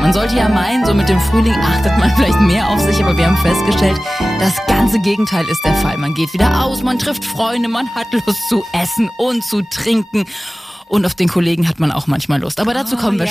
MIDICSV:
0, 0, Header, 1, 5, 480
1, 0, Start_track
1, 0, Key_signature, -2, "minor"
1, 0, Tempo, 479616
1, 843, Time_signature, 4, 2, 24, 8
1, 4681, Tempo, 486224
1, 12773, End_track
2, 0, Start_track
2, 0, Title_t, "Violin section"
2, 0, Program_c, 0, 48
2, 0, Note_on_c, 0, 79, 93
2, 803, Note_off_c, 0, 79, 0
2, 834, Note_on_c, 0, 83, 96
2, 1286, Note_off_c, 0, 83, 0
2, 1313, Note_on_c, 0, 81, 103
2, 2755, Note_on_c, 0, 86, 116
2, 2757, Note_off_c, 0, 81, 0
2, 3716, Note_off_c, 0, 86, 0
2, 3722, Note_on_c, 0, 84, 112
2, 4683, Note_off_c, 0, 84, 0
2, 4697, Note_on_c, 0, 82, 90
2, 5168, Note_off_c, 0, 82, 0
2, 5172, Note_on_c, 0, 86, 104
2, 6100, Note_off_c, 0, 86, 0
2, 6149, Note_on_c, 0, 84, 84
2, 6370, Note_off_c, 0, 84, 0
2, 6391, Note_on_c, 0, 82, 63
2, 6611, Note_off_c, 0, 82, 0
2, 6643, Note_on_c, 0, 82, 81
2, 11201, Note_off_c, 0, 82, 0
2, 12773, End_track
3, 0, Start_track
3, 0, Title_t, "Bandoneon"
3, 0, Program_c, 1, 23
3, 40, Note_on_c, 1, 79, 80
3, 44, Note_on_c, 1, 75, 58
3, 113, Note_off_c, 1, 79, 0
3, 116, Note_off_c, 1, 75, 0
3, 199, Note_on_c, 1, 78, 80
3, 207, Note_on_c, 1, 74, 64
3, 350, Note_off_c, 1, 78, 0
3, 355, Note_off_c, 1, 74, 0
3, 361, Note_on_c, 1, 79, 84
3, 370, Note_on_c, 1, 75, 68
3, 511, Note_off_c, 1, 79, 0
3, 516, Note_off_c, 1, 75, 0
3, 518, Note_on_c, 1, 81, 82
3, 524, Note_on_c, 1, 78, 65
3, 672, Note_off_c, 1, 78, 0
3, 682, Note_on_c, 1, 82, 85
3, 685, Note_off_c, 1, 81, 0
3, 685, Note_on_c, 1, 79, 68
3, 821, Note_on_c, 1, 83, 88
3, 830, Note_on_c, 1, 76, 74
3, 831, Note_off_c, 1, 82, 0
3, 832, Note_off_c, 1, 79, 0
3, 898, Note_off_c, 1, 83, 0
3, 904, Note_off_c, 1, 76, 0
3, 982, Note_on_c, 1, 81, 85
3, 987, Note_on_c, 1, 78, 62
3, 1143, Note_off_c, 1, 78, 0
3, 1153, Note_on_c, 1, 83, 85
3, 1157, Note_off_c, 1, 81, 0
3, 1167, Note_on_c, 1, 80, 63
3, 1228, Note_off_c, 1, 83, 0
3, 1239, Note_off_c, 1, 80, 0
3, 1323, Note_on_c, 1, 85, 94
3, 1326, Note_on_c, 1, 81, 73
3, 1397, Note_off_c, 1, 85, 0
3, 1399, Note_off_c, 1, 81, 0
3, 1492, Note_on_c, 1, 83, 86
3, 1499, Note_on_c, 1, 80, 72
3, 1639, Note_off_c, 1, 83, 0
3, 1643, Note_off_c, 1, 80, 0
3, 1657, Note_on_c, 1, 81, 94
3, 1664, Note_on_c, 1, 78, 75
3, 1766, Note_off_c, 1, 81, 0
3, 1768, Note_off_c, 1, 78, 0
3, 1781, Note_on_c, 1, 81, 73
3, 1814, Note_off_c, 1, 81, 0
3, 1833, Note_on_c, 1, 80, 96
3, 1838, Note_on_c, 1, 76, 78
3, 1972, Note_off_c, 1, 76, 0
3, 1984, Note_off_c, 1, 80, 0
3, 1998, Note_on_c, 1, 81, 91
3, 2002, Note_on_c, 1, 78, 69
3, 2131, Note_off_c, 1, 81, 0
3, 2133, Note_off_c, 1, 78, 0
3, 2152, Note_on_c, 1, 85, 101
3, 2167, Note_on_c, 1, 81, 76
3, 2218, Note_off_c, 1, 85, 0
3, 2229, Note_off_c, 1, 81, 0
3, 2311, Note_on_c, 1, 87, 108
3, 2317, Note_on_c, 1, 81, 80
3, 2446, Note_off_c, 1, 87, 0
3, 2450, Note_off_c, 1, 81, 0
3, 2458, Note_on_c, 1, 85, 101
3, 2470, Note_on_c, 1, 81, 76
3, 2600, Note_off_c, 1, 85, 0
3, 2606, Note_off_c, 1, 81, 0
3, 2624, Note_on_c, 1, 83, 96
3, 2633, Note_on_c, 1, 80, 74
3, 2763, Note_off_c, 1, 83, 0
3, 2768, Note_off_c, 1, 80, 0
3, 2782, Note_on_c, 1, 81, 100
3, 2786, Note_on_c, 1, 74, 72
3, 2996, Note_off_c, 1, 81, 0
3, 2998, Note_off_c, 1, 74, 0
3, 3017, Note_on_c, 1, 79, 78
3, 3024, Note_on_c, 1, 75, 64
3, 3085, Note_off_c, 1, 79, 0
3, 3091, Note_off_c, 1, 75, 0
3, 3180, Note_on_c, 1, 81, 88
3, 3181, Note_on_c, 1, 78, 71
3, 3320, Note_off_c, 1, 78, 0
3, 3335, Note_off_c, 1, 81, 0
3, 3338, Note_on_c, 1, 82, 83
3, 3344, Note_on_c, 1, 79, 67
3, 3406, Note_off_c, 1, 82, 0
3, 3411, Note_off_c, 1, 79, 0
3, 3495, Note_on_c, 1, 84, 90
3, 3498, Note_on_c, 1, 81, 72
3, 3711, Note_off_c, 1, 84, 0
3, 3712, Note_off_c, 1, 81, 0
3, 3736, Note_on_c, 1, 81, 91
3, 3744, Note_on_c, 1, 78, 69
3, 3878, Note_off_c, 1, 81, 0
3, 3882, Note_off_c, 1, 78, 0
3, 3892, Note_on_c, 1, 79, 77
3, 3897, Note_on_c, 1, 75, 59
3, 3961, Note_off_c, 1, 79, 0
3, 3965, Note_off_c, 1, 75, 0
3, 4055, Note_on_c, 1, 78, 79
3, 4059, Note_on_c, 1, 74, 68
3, 4199, Note_off_c, 1, 74, 0
3, 4212, Note_off_c, 1, 78, 0
3, 4225, Note_on_c, 1, 81, 88
3, 4230, Note_on_c, 1, 78, 70
3, 4365, Note_off_c, 1, 78, 0
3, 4377, Note_off_c, 1, 81, 0
3, 4383, Note_on_c, 1, 74, 64
3, 4387, Note_on_c, 1, 78, 79
3, 4468, Note_off_c, 1, 74, 0
3, 4471, Note_off_c, 1, 78, 0
3, 4570, Note_on_c, 1, 79, 73
3, 4576, Note_on_c, 1, 74, 54
3, 4663, Note_off_c, 1, 79, 0
3, 4670, Note_off_c, 1, 74, 0
3, 4678, Note_on_c, 1, 79, 95
3, 4681, Note_on_c, 1, 82, 91
3, 4685, Note_on_c, 1, 74, 97
3, 4833, Note_off_c, 1, 79, 0
3, 4834, Note_off_c, 1, 82, 0
3, 4837, Note_off_c, 1, 74, 0
3, 5633, Note_on_c, 1, 79, 86
3, 5634, Note_on_c, 1, 74, 87
3, 5635, Note_on_c, 1, 82, 85
3, 5794, Note_off_c, 1, 74, 0
3, 5794, Note_off_c, 1, 79, 0
3, 5794, Note_off_c, 1, 82, 0
3, 6372, Note_on_c, 1, 78, 83
3, 6373, Note_on_c, 1, 74, 87
3, 6373, Note_on_c, 1, 81, 88
3, 6530, Note_off_c, 1, 78, 0
3, 6531, Note_off_c, 1, 74, 0
3, 6531, Note_off_c, 1, 81, 0
3, 12773, End_track
4, 0, Start_track
4, 0, Title_t, "Upright piano"
4, 0, Program_c, 2, 0
4, 0, Note_on_c, 2, 31, 84
4, 0, Note_on_c, 2, 43, 85
4, 0, Note_on_c, 2, 48, 65
4, 0, Note_on_c, 2, 55, 60
4, 0, Note_on_c, 2, 58, 60
4, 0, Note_on_c, 2, 63, 80
4, 317, Note_off_c, 2, 48, 0
4, 323, Note_off_c, 2, 55, 0
4, 326, Note_off_c, 2, 43, 0
4, 327, Note_off_c, 2, 31, 0
4, 331, Note_off_c, 2, 58, 0
4, 337, Note_off_c, 2, 63, 0
4, 360, Note_on_c, 2, 55, 69
4, 361, Note_on_c, 2, 48, 82
4, 364, Note_on_c, 2, 36, 87
4, 366, Note_on_c, 2, 58, 67
4, 366, Note_on_c, 2, 63, 79
4, 563, Note_off_c, 2, 55, 0
4, 565, Note_off_c, 2, 36, 0
4, 566, Note_off_c, 2, 48, 0
4, 566, Note_off_c, 2, 58, 0
4, 567, Note_off_c, 2, 63, 0
4, 821, Note_on_c, 2, 49, 92
4, 829, Note_on_c, 2, 52, 68
4, 839, Note_on_c, 2, 37, 91
4, 845, Note_on_c, 2, 57, 67
4, 859, Note_on_c, 2, 64, 79
4, 1524, Note_off_c, 2, 52, 0
4, 1529, Note_off_c, 2, 37, 0
4, 1529, Note_off_c, 2, 49, 0
4, 1532, Note_off_c, 2, 57, 0
4, 1539, Note_off_c, 2, 64, 0
4, 1546, Note_on_c, 2, 49, 76
4, 1558, Note_on_c, 2, 52, 70
4, 1561, Note_off_c, 2, 49, 0
4, 1564, Note_on_c, 2, 37, 84
4, 1567, Note_on_c, 2, 49, 89
4, 1571, Note_on_c, 2, 57, 65
4, 1584, Note_on_c, 2, 64, 82
4, 2244, Note_off_c, 2, 52, 0
4, 2247, Note_off_c, 2, 37, 0
4, 2249, Note_off_c, 2, 49, 0
4, 2251, Note_off_c, 2, 57, 0
4, 2257, Note_off_c, 2, 64, 0
4, 2279, Note_on_c, 2, 49, 89
4, 2282, Note_on_c, 2, 52, 69
4, 2283, Note_on_c, 2, 37, 83
4, 2283, Note_on_c, 2, 57, 69
4, 2285, Note_on_c, 2, 64, 83
4, 2483, Note_off_c, 2, 49, 0
4, 2484, Note_off_c, 2, 37, 0
4, 2484, Note_off_c, 2, 52, 0
4, 2484, Note_off_c, 2, 57, 0
4, 2485, Note_off_c, 2, 64, 0
4, 2581, Note_on_c, 2, 35, 50
4, 2642, Note_off_c, 2, 35, 0
4, 2649, Note_on_c, 2, 36, 66
4, 2704, Note_on_c, 2, 37, 74
4, 2706, Note_off_c, 2, 36, 0
4, 2747, Note_on_c, 2, 50, 91
4, 2758, Note_on_c, 2, 55, 73
4, 2763, Note_off_c, 2, 37, 0
4, 2768, Note_on_c, 2, 38, 88
4, 2769, Note_on_c, 2, 57, 73
4, 2785, Note_on_c, 2, 67, 89
4, 3442, Note_off_c, 2, 55, 0
4, 3446, Note_off_c, 2, 50, 0
4, 3447, Note_off_c, 2, 38, 0
4, 3447, Note_off_c, 2, 57, 0
4, 3455, Note_off_c, 2, 67, 0
4, 3473, Note_on_c, 2, 50, 78
4, 3476, Note_on_c, 2, 33, 82
4, 3476, Note_on_c, 2, 45, 88
4, 3477, Note_on_c, 2, 55, 67
4, 3478, Note_on_c, 2, 57, 62
4, 3478, Note_on_c, 2, 67, 79
4, 3678, Note_off_c, 2, 50, 0
4, 3680, Note_off_c, 2, 33, 0
4, 3680, Note_off_c, 2, 45, 0
4, 3680, Note_off_c, 2, 55, 0
4, 3680, Note_off_c, 2, 57, 0
4, 3680, Note_off_c, 2, 67, 0
4, 3711, Note_on_c, 2, 54, 61
4, 3712, Note_on_c, 2, 50, 85
4, 3714, Note_on_c, 2, 57, 65
4, 3716, Note_on_c, 2, 38, 83
4, 3718, Note_on_c, 2, 66, 76
4, 3917, Note_off_c, 2, 54, 0
4, 3918, Note_off_c, 2, 50, 0
4, 3919, Note_off_c, 2, 38, 0
4, 3919, Note_off_c, 2, 57, 0
4, 3920, Note_off_c, 2, 66, 0
4, 4200, Note_on_c, 2, 54, 68
4, 4201, Note_on_c, 2, 50, 77
4, 4203, Note_on_c, 2, 57, 67
4, 4205, Note_on_c, 2, 45, 87
4, 4206, Note_on_c, 2, 66, 76
4, 4207, Note_on_c, 2, 33, 87
4, 4402, Note_off_c, 2, 50, 0
4, 4402, Note_off_c, 2, 54, 0
4, 4404, Note_off_c, 2, 45, 0
4, 4404, Note_off_c, 2, 57, 0
4, 4405, Note_off_c, 2, 33, 0
4, 4405, Note_off_c, 2, 66, 0
4, 4678, Note_on_c, 2, 50, 92
4, 4681, Note_on_c, 2, 46, 93
4, 4681, Note_on_c, 2, 55, 92
4, 4833, Note_off_c, 2, 50, 0
4, 4834, Note_off_c, 2, 46, 0
4, 4834, Note_off_c, 2, 55, 0
4, 5636, Note_on_c, 2, 55, 87
4, 5640, Note_on_c, 2, 46, 88
4, 5641, Note_on_c, 2, 50, 82
4, 5795, Note_off_c, 2, 55, 0
4, 5798, Note_off_c, 2, 46, 0
4, 5798, Note_off_c, 2, 50, 0
4, 6378, Note_on_c, 2, 54, 85
4, 6379, Note_on_c, 2, 48, 83
4, 6383, Note_on_c, 2, 50, 78
4, 6534, Note_off_c, 2, 48, 0
4, 6534, Note_off_c, 2, 54, 0
4, 6537, Note_off_c, 2, 50, 0
4, 6614, Note_on_c, 2, 62, 51
4, 6615, Note_on_c, 2, 43, 54
4, 6616, Note_on_c, 2, 58, 52
4, 6616, Note_on_c, 2, 67, 56
4, 11383, Note_off_c, 2, 62, 0
4, 11384, Note_off_c, 2, 43, 0
4, 11385, Note_off_c, 2, 58, 0
4, 11385, Note_off_c, 2, 67, 0
4, 12773, End_track
5, 0, Start_track
5, 0, Title_t, "Upright bass"
5, 0, Program_c, 3, 32
5, 0, Note_on_c, 3, 31, 94
5, 327, Note_off_c, 3, 31, 0
5, 366, Note_on_c, 3, 36, 91
5, 566, Note_off_c, 3, 36, 0
5, 842, Note_on_c, 3, 37, 102
5, 1530, Note_off_c, 3, 37, 0
5, 1563, Note_on_c, 3, 37, 97
5, 2246, Note_off_c, 3, 37, 0
5, 2277, Note_on_c, 3, 37, 101
5, 2481, Note_off_c, 3, 37, 0
5, 2585, Note_on_c, 3, 35, 57
5, 2638, Note_off_c, 3, 35, 0
5, 2644, Note_on_c, 3, 36, 68
5, 2697, Note_off_c, 3, 36, 0
5, 2703, Note_on_c, 3, 37, 85
5, 2757, Note_off_c, 3, 37, 0
5, 2763, Note_on_c, 3, 38, 103
5, 3444, Note_off_c, 3, 38, 0
5, 3480, Note_on_c, 3, 33, 101
5, 3681, Note_off_c, 3, 33, 0
5, 3721, Note_on_c, 3, 38, 96
5, 3922, Note_off_c, 3, 38, 0
5, 4203, Note_on_c, 3, 33, 96
5, 4403, Note_off_c, 3, 33, 0
5, 4682, Note_on_c, 3, 31, 99
5, 4860, Note_off_c, 3, 31, 0
5, 5641, Note_on_c, 3, 31, 89
5, 5824, Note_off_c, 3, 31, 0
5, 6377, Note_on_c, 3, 38, 89
5, 6559, Note_off_c, 3, 38, 0
5, 6619, Note_on_c, 3, 31, 56
5, 6821, Note_off_c, 3, 31, 0
5, 12773, End_track
0, 0, End_of_file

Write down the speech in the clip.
Man sollte ja meinen, so mit dem Frühling achtet man vielleicht mehr auf sich, aber wir haben festgestellt, das ganze Gegenteil ist der Fall. Man geht wieder aus, man trifft Freunde, man hat Lust zu essen und zu trinken. Und auf den Kollegen hat man auch manchmal Lust. Aber dazu kommen wir ja.